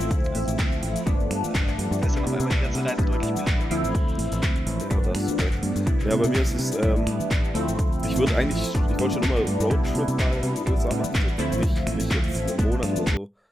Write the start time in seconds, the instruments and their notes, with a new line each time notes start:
Already playing: analog polysynth F3 A3 C4 E4
0.00 shaker
0.11 fingered electric bass D2, kick, closed hi-hat, shaker
0.24 shaker
0.34 fingered electric bass A1, open hi-hat, high conga, shaker
0.47 fingered electric bass A1, closed hi-hat, shaker
0.59 fingered electric bass D2, kick, clap, closed hi-hat, shaker
0.71 high conga, shaker
0.83 fingered electric bass A1, open hi-hat, shaker
0.96 closed hi-hat, shaker
1.06 fingered electric bass G1, analog polysynth F3 A3 B3 D4, kick, closed hi-hat, high conga, shaker
1.20 shaker
1.31 fingered electric bass G2, finger snap, open hi-hat, shaker
1.43 muted fingered electric bass stroke, high conga, low conga, shaker
1.55 fingered electric bass G1, kick, clap, closed hi-hat, shaker
1.68 clap, shaker
1.78 fingered electric bass G2, open hi-hat, high conga, shaker
1.91 fingered electric bass G2, shaker
2.02 fingered electric bass C2, analog polysynth G3 B3 D4 E4, kick, closed hi-hat, shaker
2.16 clap, shaker
2.26 fingered electric bass C3, open hi-hat, high conga, shaker
2.40 fingered electric bass C3, closed hi-hat, shaker
2.51 fingered electric bass C2, kick, clap, closed hi-hat, shaker
2.64 high conga, shaker
2.74 fingered electric bass C3, open hi-hat, shaker
2.88 closed hi-hat, shaker
2.98 fingered electric bass A1, analog polysynth G3 B3 D4 E4, kick, closed hi-hat, high conga, shaker
3.12 shaker
3.23 fingered electric bass A2, finger snap, open hi-hat, shaker
3.35 muted fingered electric bass stroke, high conga, low conga, shaker
3.47 fingered electric bass A1, kick, clap, closed hi-hat, shaker
3.60 shaker
3.70 fingered electric bass D2, analog polysynth F3 A3 C4 E4, open hi-hat, high conga, shaker
3.84 fingered electric bass A1, shaker
3.95 fingered electric bass D2, kick, closed hi-hat, shaker
4.08 shaker
4.18 fingered electric bass A1, open hi-hat, high conga, shaker
4.32 fingered electric bass A1, closed hi-hat, shaker
4.43 fingered electric bass D2, kick, clap, closed hi-hat, shaker
4.56 closed hi-hat, high conga, shaker
4.67 fingered electric bass A1, open hi-hat, shaker
4.79 closed hi-hat, shaker
4.90 fingered electric bass G1, analog polysynth F3 A3 B3 D4, kick, closed hi-hat, high conga, shaker
5.04 closed hi-hat, shaker
5.15 fingered electric bass G2, finger snap, open hi-hat, shaker
5.27 muted fingered electric bass stroke, high conga, low conga, shaker
5.39 fingered electric bass G1, kick, clap, closed hi-hat, shaker
5.52 clap, closed hi-hat, shaker
5.63 fingered electric bass G2, open hi-hat, high conga, shaker
5.75 fingered electric bass G2, closed hi-hat, shaker
5.86 fingered electric bass C2, analog polysynth G3 B3 D4 E4, kick, closed hi-hat, shaker
6.00 clap, shaker
6.10 fingered electric bass C3, open hi-hat, high conga, shaker
6.24 fingered electric bass C3, closed hi-hat, shaker
6.35 fingered electric bass C2, kick, clap, closed hi-hat, shaker
6.48 high conga, shaker
6.59 fingered electric bass C3, open hi-hat, shaker
6.72 closed hi-hat, shaker
6.82 fingered electric bass A1, analog polysynth G3 B3 D4 E4, kick, closed hi-hat, high conga, shaker
6.96 shaker
7.07 fingered electric bass A2, finger snap, open hi-hat, shaker
7.19 muted fingered electric bass stroke, high conga, low conga, shaker
7.31 fingered electric bass A1, kick, clap, closed hi-hat, shaker
7.44 shaker
7.54 fingered electric bass D2, analog polysynth F3 A3 C4 E4, open hi-hat, high conga, shaker
7.67 fingered electric bass A1, shaker
7.79 fingered electric bass D2, kick, closed hi-hat, shaker
7.92 shaker
8.03 fingered electric bass A1, open hi-hat, high conga, shaker
8.16 fingered electric bass A1, closed hi-hat, shaker
8.27 fingered electric bass D2, kick, clap, closed hi-hat, shaker
8.39 high conga, shaker
8.51 fingered electric bass A1, open hi-hat
8.64 closed hi-hat, shaker
8.74 fingered electric bass G1, analog polysynth F3 A3 B3 D4, kick, closed hi-hat, high conga, shaker
8.88 shaker
8.99 fingered electric bass G2, finger snap, open hi-hat, shaker
9.12 muted fingered electric bass stroke, high conga, low conga, shaker
9.23 fingered electric bass G1, kick, clap, closed hi-hat, shaker
9.36 clap, shaker
9.46 fingered electric bass G2, open hi-hat, high conga, shaker
9.60 fingered electric bass G2, shaker
9.70 fingered electric bass C2, analog polysynth G3 B3 D4, kick, closed hi-hat, shaker
9.71 analog polysynth E4, shaker
9.84 clap, shaker
9.94 fingered electric bass C3, open hi-hat, high conga, shaker
10.08 fingered electric bass C3, closed hi-hat, shaker
10.18 fingered electric bass C2, kick, clap, closed hi-hat, shaker
10.31 high conga, shaker
10.43 fingered electric bass C3, open hi-hat, shaker
10.55 closed hi-hat, shaker
10.66 fingered electric bass A1, analog polysynth G3 B3 D4 E4, kick, closed hi-hat, high conga, shaker
10.80 shaker
10.91 fingered electric bass A2, finger snap, open hi-hat, shaker
11.03 muted fingered electric bass stroke, high conga, low conga, shaker
11.14 fingered electric bass A1, kick, clap, closed hi-hat, shaker
11.28 shaker
11.38 fingered electric bass D2, analog polysynth F3 A3 C4 E4, open hi-hat, high conga, shaker
11.52 fingered electric bass A1, shaker
11.63 fingered electric bass D2, kick, closed hi-hat, shaker
11.76 clap, closed hi-hat, shaker
11.86 fingered electric bass A1, finger snap, open hi-hat, high conga, shaker
12.00 fingered electric bass A1, closed hi-hat, shaker
12.11 kick, clap, closed hi-hat, shaker
12.24 closed hi-hat, high conga, shaker
12.35 fingered electric bass A1, open hi-hat, shaker
12.48 open hi-hat, shaker
12.58 fingered electric bass G1, analog polysynth F3 A3 B3 D4, kick, closed hi-hat, high conga, shaker
12.72 muted fingered electric bass stroke, closed hi-hat, shaker
12.83 fingered electric bass G2, finger snap, open hi-hat, shaker
12.95 muted fingered electric bass stroke, closed hi-hat, high conga, low conga, shaker
13.07 fingered electric bass G1, kick, clap, closed hi-hat, shaker